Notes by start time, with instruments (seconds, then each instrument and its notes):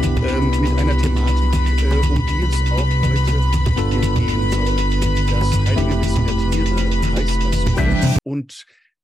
Already playing: analog synth bass C2, tine electric piano B3 D4 E4 G4, string section B4 B5
0.03 closed hi-hat, high conga, maracas
0.17 closed hi-hat, high bongo, low conga, maracas
0.28 closed hi-hat, maracas
0.42 maracas
0.53 closed hi-hat, maracas
0.65 closed hi-hat, high bongo, maracas
0.78 closed hi-hat, maracas
0.91 closed hi-hat, maracas
1.03 closed hi-hat, high bongo, high conga, maracas
1.16 closed hi-hat, maracas
1.27 closed hi-hat, maracas
1.41 maracas
1.53 closed hi-hat, high bongo, high conga, maracas
1.66 closed hi-hat, maracas
1.78 closed hi-hat, maracas
1.91 closed hi-hat, high bongo, maracas
2.03 closed hi-hat, high conga, maracas
2.16 closed hi-hat, low conga, maracas
2.28 closed hi-hat, maracas
2.42 high bongo, maracas
2.52 closed hi-hat, maracas
2.66 closed hi-hat, maracas
2.77 closed hi-hat, high bongo, maracas
2.91 closed hi-hat, maracas
3.03 closed hi-hat, high conga, maracas
3.16 closed hi-hat, maracas
3.27 closed hi-hat, high bongo, maracas
3.42 maracas
3.53 closed hi-hat, high conga, maracas
3.66 closed hi-hat, high bongo, low conga, maracas
3.76 analog synth bass G1, tine electric piano B3 D4 F4 A4, closed hi-hat, maracas
3.91 closed hi-hat, maracas
4.03 closed hi-hat, high conga, maracas
4.16 closed hi-hat, high bongo, low conga, maracas
4.28 closed hi-hat, maracas
4.42 maracas
4.52 closed hi-hat, high bongo, maracas
4.66 closed hi-hat, maracas
4.78 closed hi-hat, maracas
4.91 closed hi-hat, maracas
5.02 closed hi-hat, high bongo, high conga, maracas
5.16 closed hi-hat, maracas
5.27 closed hi-hat, maracas
5.41 high bongo, maracas
5.52 closed hi-hat, high conga, maracas
5.66 closed hi-hat, maracas
5.76 analog synth bass F1, tine electric piano A3 C4 E4 G4, closed hi-hat, maracas
5.91 closed hi-hat, high bongo, maracas
6.03 closed hi-hat, high conga, maracas
6.16 closed hi-hat, low conga, maracas
6.28 closed hi-hat, high bongo, maracas
6.41 maracas
6.52 closed hi-hat, maracas
6.66 closed hi-hat, maracas
6.77 closed hi-hat, high bongo, maracas
6.91 closed hi-hat, maracas
7.02 closed hi-hat, high conga, maracas
7.16 closed hi-hat, high bongo, maracas
7.28 closed hi-hat, maracas
7.41 closed hi-hat, maracas
7.52 closed hi-hat, high conga, maracas
7.66 closed hi-hat, high bongo, low conga, maracas
7.77 analog synth bass C2, tine electric piano E3 G3 D4, clean electric guitar G4 B4 C5 E5, string section G4 G5, kick, closed hi-hat, crash, high bongo, maracas
7.91 maracas
8.02 analog synth bass C3, open hi-hat, high conga, maracas
8.16 maracas